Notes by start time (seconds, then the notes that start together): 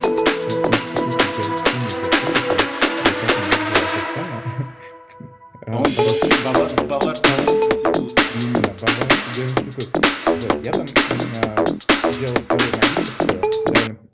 Already playing: E3 B3 E4 B4 B5, riser
0.03 G1 A4, open hi-hat, shaker
0.18 A4, closed hi-hat, shaker
0.27 kick, snare, closed hi-hat, shaker
0.41 closed hi-hat, shaker
0.50 open hi-hat, shaker
0.64 E1, shaker
0.73 kick, snare, closed hi-hat, shaker
0.87 closed hi-hat, shaker
0.96 E1, open hi-hat, shaker
1.11 shaker
1.20 E1, kick, snare, closed hi-hat, shaker
1.34 closed hi-hat, shaker
1.43 open hi-hat, shaker
1.57 closed hi-hat, shaker
1.66 kick, snare, closed hi-hat, shaker
1.80 closed hi-hat, shaker
1.89 open hi-hat, shaker
2.04 closed hi-hat, shaker
2.13 E1, kick, snare, closed hi-hat, shaker
2.27 E1, closed hi-hat, shaker
2.36 snare, open hi-hat, shaker
2.50 E1, shaker
2.59 kick, snare, closed hi-hat, shaker
2.73 closed hi-hat, shaker
2.82 E1, snare, open hi-hat, shaker
2.97 shaker
3.06 E1, kick, snare, closed hi-hat, shaker
3.20 closed hi-hat, shaker
3.29 E1, snare, open hi-hat, shaker
3.43 closed hi-hat, shaker
3.52 E1, kick, snare, closed hi-hat, shaker
3.67 closed hi-hat, shaker
3.75 G1, snare, open hi-hat, shaker
3.90 closed hi-hat, shaker
5.85 E1 E3 B3 B4, kick, closed hi-hat, crash, sub drop, shaker
5.99 A4, shaker
6.08 open hi-hat, shaker
6.22 E1, shaker
6.31 kick, snare, closed hi-hat, shaker
6.45 closed hi-hat, shaker
6.54 E2, open hi-hat, shaker
6.69 closed hi-hat, shaker
6.78 D2, kick, closed hi-hat, shaker
6.92 closed hi-hat, shaker
7.01 G1, open hi-hat, shaker
7.15 closed hi-hat, shaker
7.24 kick, snare, closed hi-hat, shaker
7.39 E1, kick, closed hi-hat, shaker
7.47 E1 A4, open hi-hat, shaker
7.62 A4, closed hi-hat, shaker
7.71 kick, closed hi-hat, shaker
7.85 E2, shaker
7.94 E1, open hi-hat, shaker
8.09 shaker
8.17 kick, snare, closed hi-hat, shaker
8.32 closed hi-hat, shaker
8.41 open hi-hat, shaker
8.55 E1, closed hi-hat, shaker
8.64 kick, closed hi-hat, shaker
8.78 closed hi-hat, shaker
8.87 snare, open hi-hat, shaker
9.01 kick, closed hi-hat, shaker
9.10 E1, kick, snare, closed hi-hat, shaker
9.25 closed hi-hat, shaker
9.34 open hi-hat, shaker
9.48 closed hi-hat, shaker
9.57 E1, kick, closed hi-hat, shaker
9.72 shaker
9.80 open hi-hat, shaker
9.95 E1, shaker
10.03 kick, snare, closed hi-hat, shaker
10.18 closed hi-hat, shaker
10.27 E2, open hi-hat, shaker
10.41 closed hi-hat, shaker
10.50 D2, kick, closed hi-hat, shaker
10.64 closed hi-hat, shaker
10.73 G1, open hi-hat, shaker
10.87 closed hi-hat, shaker
10.96 kick, snare, closed hi-hat, shaker
11.11 E1, kick, closed hi-hat, shaker
11.20 E1, open hi-hat, shaker
11.34 closed hi-hat, shaker
11.43 kick, closed hi-hat, shaker
11.57 E2, closed hi-hat, shaker
11.66 E1, open hi-hat, shaker
11.81 closed hi-hat, shaker
11.89 kick, snare, closed hi-hat, shaker
12.04 E2, closed hi-hat, shaker
12.13 open hi-hat, shaker
12.27 closed hi-hat, shaker
12.36 kick, closed hi-hat, shaker
12.50 E2, closed hi-hat, shaker
12.59 snare, open hi-hat, shaker
12.73 kick, open hi-hat, shaker
12.82 kick, snare, closed hi-hat, shaker
12.97 F1, closed hi-hat, shaker
13.06 open hi-hat, shaker
13.20 E1, closed hi-hat, shaker
13.29 E1 D4, kick, closed hi-hat, shaker
13.43 A4, shaker
13.52 open hi-hat, shaker
13.66 E1, shaker
13.76 kick, snare, closed hi-hat, shaker